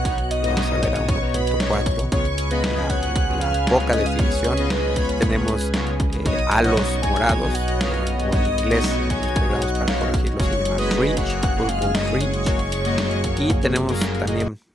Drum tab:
HH |xxxxx-xxx-xxxxxx|xxxxx-xxx-xxxxxx|xxxxx-xxx-xxxxxx|xxxxx-xxx-xxxxxx|
SD |----o-------o---|----o-------o---|----o-------o---|----o-------o---|
BD |o-----o-o-----o-|o-----o-o-------|o-----o-o-----o-|o-----o-o-------|

HH |xxxxx-xxx-xxxxxx|xxxxx-xxx-xxxxxx|xxxxxxxxxxxxxxxx|
SD |----o-------o---|----o-------o---|----o-------o---|
BD |o-----o-o-----o-|o-----o-o-------|o-----o-o-------|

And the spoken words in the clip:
Y vamos a ver a 1.4 la, la, poca definición. Aquí tenemos eh, halos morados o en, inglés en los programas para corregirlo se llama fringe, purple fringe. Y tenemos también